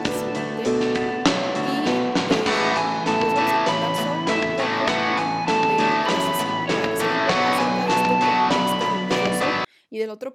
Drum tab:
CC |----------------|x---------------|----------------|x---------------|
HH |x-x-x-x-x-x-----|--x-x-x-x-x-x-x-|x-x-x-x-x-x-x-x-|--x-x-x-x-x-x-x-|
SD |-----o--o---o-oo|o---o---o---o---|o---o---o---o---|o---o---o---o---|
BD |o-----o---------|o----o-------o--|o----o-------o--|o----o-------o--|